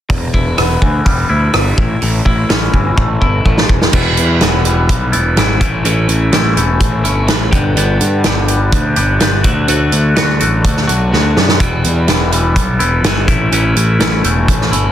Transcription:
0.10 E1 E2, kick, open hi-hat
0.34 E1 E4, kick
0.57 E1 B3, cross-stick, open hi-hat
0.82 D2 E3, kick
1.05 E1 G3, kick, open hi-hat
1.30 D2 E4
1.53 G1 G3, cross-stick, open hi-hat
1.78 A1 A2, kick
2.02 A1 A2, open hi-hat
2.25 A1 E4, kick
2.49 A1 C#4, snare, open hi-hat
2.73 G1 E3, kick
2.96 A1 A3, kick
3.21 G1 E4, kick
3.45 A1 A3, kick
3.58 snare
3.69 E1 E2, kick
3.82 snare
3.92 E1 E2 B2 E3 G3 B3 E4, kick, crash
4.17 E2, closed hi-hat
4.40 E1 E2 B2 E3 G3 B3 E4, snare, closed hi-hat
4.64 E3 G3 B3 E4, closed hi-hat
4.89 B1, kick, closed hi-hat
5.12 E1 E3 G3 B3 E4, closed hi-hat
5.36 G#1 E3 G3 B3 E4, snare, closed hi-hat
5.60 A1 A2 E3 A3 C#4 E4, kick, closed hi-hat
5.84 A1 A2 E3 A3 C#4 E4, closed hi-hat
6.09 A1, closed hi-hat
6.31 A1 A2 E3 A3 C#4 E4, snare, closed hi-hat
6.55 E1 A3 C#4 E4, closed hi-hat
6.81 A1, kick, closed hi-hat
7.04 G1 A3 C#4 E4, closed hi-hat
7.27 A1 E3 A3 C#4 E4, snare, closed hi-hat
7.51 G1 G2 D3 G3 B3 D4 G4, kick, closed hi-hat
7.76 G1 G2 D3 G3 B3 D4 G4, closed hi-hat
8.01 G2, closed hi-hat
8.24 G1 G2 D3 G3 B3 D4 G4, snare, closed hi-hat
8.48 G3 B3 D4 G4, closed hi-hat
8.72 D2, kick, closed hi-hat
8.96 G1 G3 B3 D4 G4, closed hi-hat
9.19 G1 G3 B3 D4 G4, snare, closed hi-hat
9.43 D2 D3 A3 D4 F#4, kick, closed hi-hat
9.68 D2 D3 A3 D4 F#4, closed hi-hat
9.92 D2, closed hi-hat
10.15 D2 D3 A3 D4 F#4, snare, closed hi-hat
10.40 A1 A3 D4 F#4, closed hi-hat
10.64 D2, kick, closed hi-hat
10.77 snare
10.87 B1 A3 D4 F#4, closed hi-hat
11.11 D2 D3 A3 D4 F#4, snare
11.37 F#2, snare
11.49 snare
11.59 E1 E2 B2 E3 G3 B3 E4, kick, closed hi-hat
11.84 E2, closed hi-hat
12.07 E1 E2 B2 E3 G3 B3 E4, snare, closed hi-hat
12.31 E3 G3 B3 E4, closed hi-hat
12.56 B1, kick, closed hi-hat
12.79 E1 E3 G3 B3 E4, closed hi-hat
13.03 G1 E3 G3 B3 E4, snare, closed hi-hat
13.28 A1 A2 E3 A3 C#4 E4, kick, closed hi-hat
13.51 A1 A2 E3 A3 C#4 E4, closed hi-hat
13.76 A1, closed hi-hat
13.99 A1 A2 E3 A3 C#4 E4, snare, closed hi-hat
14.23 E1 A3 C#4 E4, closed hi-hat
14.48 A1, kick, closed hi-hat
14.61 snare
14.72 G1 A3 C#4 E4, closed hi-hat

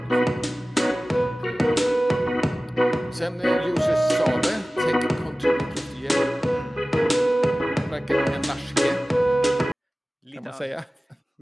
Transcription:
Already playing: B1
0.10 B3 D#4 F#4 B4
0.27 kick
0.43 snare
0.77 A#1 B3 D#4 F#4 B4 C#5, cross-stick, snare
1.10 B1 B4, kick
1.43 F#4 A#4
1.60 B1 B3 D#4 F#4 A#4 B4, kick
1.77 B4, cross-stick, snare
2.10 F#1 F#4 B4, kick
2.26 B3 D#4 F#4 B4
2.43 B1, kick
2.77 B3 D#4 F#4 B4
2.93 kick
3.43 A#1 B3 D#4 F#4 B4 C#5
3.77 B1 D#5, kick
4.10 F#4 B4, snare
4.26 B1 B3 D#4 F#4 B4, kick
4.43 cross-stick, snare
4.76 G#1 F#4 B4
4.93 B3 D#4 F#4 B4
5.10 C#2, kick
5.43 C#4 E4 G#4 B4
5.60 kick
5.77 snare
6.10 B1 C#4 E4 G#4 B4 C#5, cross-stick, snare
6.43 C#2 B4, kick
6.76 G#4 B4
6.93 C#2 C#4 E4 G#4 A#4 B4, kick
7.10 B4, cross-stick, snare
7.43 G#1 G#4 B4, kick
7.59 C#4 E4 G#4 B4
7.77 C#2, kick
8.10 C#4 E4 G#4 B4 C#5
8.27 kick
8.44 snare
8.76 B1 C#4 E4 G#4 B4 C#5, cross-stick, snare
9.10 C#2 B4, kick
9.43 G#4 B4, snare
9.59 C#2 C#4 E4 G#4 B4, kick, cross-stick

